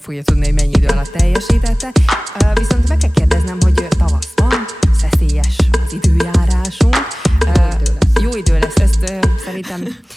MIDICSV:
0, 0, Header, 1, 3, 480
1, 0, Start_track
1, 0, Key_signature, 2, "minor"
1, 0, Tempo, 606061
1, 225, Time_signature, 4, 2, 24, 8
1, 7572, End_track
2, 0, Start_track
2, 0, Title_t, "808-style bass"
2, 0, Program_c, 0, 38
2, 224, Note_on_c, 0, 28, 117
2, 515, Note_off_c, 0, 28, 0
2, 592, Note_on_c, 0, 28, 94
2, 782, Note_off_c, 0, 28, 0
2, 943, Note_on_c, 0, 30, 97
2, 1044, Note_off_c, 0, 30, 0
2, 1185, Note_on_c, 0, 28, 108
2, 1374, Note_off_c, 0, 28, 0
2, 1906, Note_on_c, 0, 31, 94
2, 2095, Note_off_c, 0, 31, 0
2, 2144, Note_on_c, 0, 38, 108
2, 2435, Note_off_c, 0, 38, 0
2, 2511, Note_on_c, 0, 38, 107
2, 2701, Note_off_c, 0, 38, 0
2, 2865, Note_on_c, 0, 37, 87
2, 2965, Note_off_c, 0, 37, 0
2, 3105, Note_on_c, 0, 38, 120
2, 3294, Note_off_c, 0, 38, 0
2, 3824, Note_on_c, 0, 33, 88
2, 4014, Note_off_c, 0, 33, 0
2, 4064, Note_on_c, 0, 35, 107
2, 4354, Note_off_c, 0, 35, 0
2, 4431, Note_on_c, 0, 35, 103
2, 4621, Note_off_c, 0, 35, 0
2, 4784, Note_on_c, 0, 37, 88
2, 4885, Note_off_c, 0, 37, 0
2, 5025, Note_on_c, 0, 35, 112
2, 5215, Note_off_c, 0, 35, 0
2, 5745, Note_on_c, 0, 38, 91
2, 5983, Note_on_c, 0, 33, 106
2, 5995, Note_off_c, 0, 38, 0
2, 6274, Note_off_c, 0, 33, 0
2, 6351, Note_on_c, 0, 33, 106
2, 6541, Note_off_c, 0, 33, 0
2, 6704, Note_on_c, 0, 31, 93
2, 6805, Note_off_c, 0, 31, 0
2, 6945, Note_on_c, 0, 33, 106
2, 7134, Note_off_c, 0, 33, 0
2, 7572, End_track
3, 0, Start_track
3, 0, Title_t, "Drums"
3, 224, Note_on_c, 9, 36, 118
3, 224, Note_on_c, 9, 82, 79
3, 303, Note_off_c, 9, 82, 0
3, 304, Note_off_c, 9, 36, 0
3, 352, Note_on_c, 9, 82, 59
3, 431, Note_off_c, 9, 82, 0
3, 468, Note_on_c, 9, 42, 76
3, 468, Note_on_c, 9, 82, 55
3, 547, Note_off_c, 9, 42, 0
3, 547, Note_off_c, 9, 82, 0
3, 592, Note_on_c, 9, 36, 97
3, 592, Note_on_c, 9, 82, 66
3, 671, Note_off_c, 9, 36, 0
3, 671, Note_off_c, 9, 82, 0
3, 706, Note_on_c, 9, 37, 92
3, 706, Note_on_c, 9, 82, 78
3, 786, Note_off_c, 9, 37, 0
3, 786, Note_off_c, 9, 82, 0
3, 832, Note_on_c, 9, 82, 44
3, 912, Note_off_c, 9, 82, 0
3, 946, Note_on_c, 9, 42, 71
3, 946, Note_on_c, 9, 82, 51
3, 1025, Note_off_c, 9, 42, 0
3, 1025, Note_off_c, 9, 82, 0
3, 1073, Note_on_c, 9, 37, 99
3, 1073, Note_on_c, 9, 82, 77
3, 1152, Note_off_c, 9, 37, 0
3, 1152, Note_off_c, 9, 82, 0
3, 1184, Note_on_c, 9, 82, 82
3, 1185, Note_on_c, 9, 36, 92
3, 1263, Note_off_c, 9, 82, 0
3, 1264, Note_off_c, 9, 36, 0
3, 1313, Note_on_c, 9, 82, 58
3, 1392, Note_off_c, 9, 82, 0
3, 1428, Note_on_c, 9, 42, 71
3, 1428, Note_on_c, 9, 82, 51
3, 1507, Note_off_c, 9, 42, 0
3, 1507, Note_off_c, 9, 82, 0
3, 1552, Note_on_c, 9, 36, 92
3, 1552, Note_on_c, 9, 82, 84
3, 1631, Note_off_c, 9, 36, 0
3, 1632, Note_off_c, 9, 82, 0
3, 1665, Note_on_c, 9, 39, 95
3, 1668, Note_on_c, 9, 82, 75
3, 1745, Note_off_c, 9, 39, 0
3, 1748, Note_off_c, 9, 82, 0
3, 1794, Note_on_c, 9, 82, 48
3, 1873, Note_off_c, 9, 82, 0
3, 1904, Note_on_c, 9, 42, 74
3, 1904, Note_on_c, 9, 82, 53
3, 1906, Note_on_c, 9, 36, 96
3, 1984, Note_off_c, 9, 42, 0
3, 1984, Note_off_c, 9, 82, 0
3, 1985, Note_off_c, 9, 36, 0
3, 2033, Note_on_c, 9, 37, 101
3, 2033, Note_on_c, 9, 82, 73
3, 2112, Note_off_c, 9, 37, 0
3, 2112, Note_off_c, 9, 82, 0
3, 2144, Note_on_c, 9, 36, 118
3, 2144, Note_on_c, 9, 82, 82
3, 2223, Note_off_c, 9, 36, 0
3, 2223, Note_off_c, 9, 82, 0
3, 2270, Note_on_c, 9, 82, 56
3, 2349, Note_off_c, 9, 82, 0
3, 2386, Note_on_c, 9, 42, 75
3, 2386, Note_on_c, 9, 82, 55
3, 2465, Note_off_c, 9, 42, 0
3, 2465, Note_off_c, 9, 82, 0
3, 2511, Note_on_c, 9, 36, 99
3, 2511, Note_on_c, 9, 82, 65
3, 2590, Note_off_c, 9, 82, 0
3, 2591, Note_off_c, 9, 36, 0
3, 2624, Note_on_c, 9, 37, 97
3, 2624, Note_on_c, 9, 82, 77
3, 2703, Note_off_c, 9, 37, 0
3, 2703, Note_off_c, 9, 82, 0
3, 2750, Note_on_c, 9, 82, 44
3, 2829, Note_off_c, 9, 82, 0
3, 2863, Note_on_c, 9, 42, 74
3, 2863, Note_on_c, 9, 82, 54
3, 2943, Note_off_c, 9, 42, 0
3, 2943, Note_off_c, 9, 82, 0
3, 2991, Note_on_c, 9, 37, 93
3, 2992, Note_on_c, 9, 82, 75
3, 3071, Note_off_c, 9, 37, 0
3, 3071, Note_off_c, 9, 82, 0
3, 3103, Note_on_c, 9, 82, 88
3, 3104, Note_on_c, 9, 36, 95
3, 3182, Note_off_c, 9, 82, 0
3, 3184, Note_off_c, 9, 36, 0
3, 3232, Note_on_c, 9, 82, 56
3, 3311, Note_off_c, 9, 82, 0
3, 3346, Note_on_c, 9, 42, 69
3, 3346, Note_on_c, 9, 82, 51
3, 3425, Note_off_c, 9, 42, 0
3, 3425, Note_off_c, 9, 82, 0
3, 3470, Note_on_c, 9, 37, 91
3, 3470, Note_on_c, 9, 82, 86
3, 3471, Note_on_c, 9, 36, 96
3, 3549, Note_off_c, 9, 37, 0
3, 3550, Note_off_c, 9, 82, 0
3, 3551, Note_off_c, 9, 36, 0
3, 3583, Note_on_c, 9, 37, 90
3, 3583, Note_on_c, 9, 39, 86
3, 3586, Note_on_c, 9, 82, 72
3, 3662, Note_off_c, 9, 37, 0
3, 3662, Note_off_c, 9, 39, 0
3, 3665, Note_off_c, 9, 82, 0
3, 3711, Note_on_c, 9, 82, 48
3, 3790, Note_off_c, 9, 82, 0
3, 3823, Note_on_c, 9, 42, 70
3, 3823, Note_on_c, 9, 82, 54
3, 3825, Note_on_c, 9, 36, 93
3, 3902, Note_off_c, 9, 42, 0
3, 3902, Note_off_c, 9, 82, 0
3, 3904, Note_off_c, 9, 36, 0
3, 3952, Note_on_c, 9, 82, 74
3, 4031, Note_off_c, 9, 82, 0
3, 4064, Note_on_c, 9, 36, 122
3, 4064, Note_on_c, 9, 82, 82
3, 4143, Note_off_c, 9, 36, 0
3, 4143, Note_off_c, 9, 82, 0
3, 4190, Note_on_c, 9, 82, 56
3, 4270, Note_off_c, 9, 82, 0
3, 4306, Note_on_c, 9, 42, 75
3, 4306, Note_on_c, 9, 82, 52
3, 4385, Note_off_c, 9, 42, 0
3, 4385, Note_off_c, 9, 82, 0
3, 4431, Note_on_c, 9, 36, 102
3, 4431, Note_on_c, 9, 82, 68
3, 4510, Note_off_c, 9, 82, 0
3, 4511, Note_off_c, 9, 36, 0
3, 4545, Note_on_c, 9, 37, 90
3, 4545, Note_on_c, 9, 82, 74
3, 4624, Note_off_c, 9, 37, 0
3, 4624, Note_off_c, 9, 82, 0
3, 4671, Note_on_c, 9, 82, 45
3, 4751, Note_off_c, 9, 82, 0
3, 4784, Note_on_c, 9, 42, 73
3, 4784, Note_on_c, 9, 82, 51
3, 4863, Note_off_c, 9, 42, 0
3, 4863, Note_off_c, 9, 82, 0
3, 4912, Note_on_c, 9, 37, 99
3, 4913, Note_on_c, 9, 82, 74
3, 4992, Note_off_c, 9, 37, 0
3, 4992, Note_off_c, 9, 82, 0
3, 5023, Note_on_c, 9, 82, 89
3, 5025, Note_on_c, 9, 36, 89
3, 5102, Note_off_c, 9, 82, 0
3, 5104, Note_off_c, 9, 36, 0
3, 5151, Note_on_c, 9, 82, 57
3, 5231, Note_off_c, 9, 82, 0
3, 5266, Note_on_c, 9, 42, 70
3, 5266, Note_on_c, 9, 82, 52
3, 5346, Note_off_c, 9, 42, 0
3, 5346, Note_off_c, 9, 82, 0
3, 5390, Note_on_c, 9, 82, 83
3, 5391, Note_on_c, 9, 36, 97
3, 5469, Note_off_c, 9, 82, 0
3, 5470, Note_off_c, 9, 36, 0
3, 5502, Note_on_c, 9, 39, 92
3, 5505, Note_on_c, 9, 82, 75
3, 5582, Note_off_c, 9, 39, 0
3, 5585, Note_off_c, 9, 82, 0
3, 5631, Note_on_c, 9, 82, 47
3, 5711, Note_off_c, 9, 82, 0
3, 5742, Note_on_c, 9, 42, 74
3, 5742, Note_on_c, 9, 82, 51
3, 5745, Note_on_c, 9, 36, 94
3, 5821, Note_off_c, 9, 42, 0
3, 5821, Note_off_c, 9, 82, 0
3, 5824, Note_off_c, 9, 36, 0
3, 5872, Note_on_c, 9, 37, 105
3, 5872, Note_on_c, 9, 82, 74
3, 5951, Note_off_c, 9, 37, 0
3, 5951, Note_off_c, 9, 82, 0
3, 5983, Note_on_c, 9, 36, 123
3, 5983, Note_on_c, 9, 82, 81
3, 6062, Note_off_c, 9, 82, 0
3, 6063, Note_off_c, 9, 36, 0
3, 6109, Note_on_c, 9, 82, 56
3, 6189, Note_off_c, 9, 82, 0
3, 6225, Note_on_c, 9, 42, 75
3, 6225, Note_on_c, 9, 82, 52
3, 6305, Note_off_c, 9, 42, 0
3, 6305, Note_off_c, 9, 82, 0
3, 6350, Note_on_c, 9, 82, 66
3, 6351, Note_on_c, 9, 36, 99
3, 6429, Note_off_c, 9, 82, 0
3, 6430, Note_off_c, 9, 36, 0
3, 6465, Note_on_c, 9, 37, 92
3, 6465, Note_on_c, 9, 82, 74
3, 6544, Note_off_c, 9, 37, 0
3, 6544, Note_off_c, 9, 82, 0
3, 6591, Note_on_c, 9, 82, 47
3, 6670, Note_off_c, 9, 82, 0
3, 6704, Note_on_c, 9, 42, 69
3, 6704, Note_on_c, 9, 82, 53
3, 6783, Note_off_c, 9, 42, 0
3, 6783, Note_off_c, 9, 82, 0
3, 6832, Note_on_c, 9, 37, 95
3, 6832, Note_on_c, 9, 82, 75
3, 6911, Note_off_c, 9, 37, 0
3, 6911, Note_off_c, 9, 82, 0
3, 6943, Note_on_c, 9, 82, 86
3, 6945, Note_on_c, 9, 36, 92
3, 7023, Note_off_c, 9, 82, 0
3, 7024, Note_off_c, 9, 36, 0
3, 7072, Note_on_c, 9, 82, 57
3, 7152, Note_off_c, 9, 82, 0
3, 7187, Note_on_c, 9, 42, 71
3, 7187, Note_on_c, 9, 82, 50
3, 7266, Note_off_c, 9, 42, 0
3, 7266, Note_off_c, 9, 82, 0
3, 7311, Note_on_c, 9, 37, 96
3, 7311, Note_on_c, 9, 82, 80
3, 7312, Note_on_c, 9, 36, 94
3, 7390, Note_off_c, 9, 37, 0
3, 7391, Note_off_c, 9, 36, 0
3, 7391, Note_off_c, 9, 82, 0
3, 7572, End_track
0, 0, End_of_file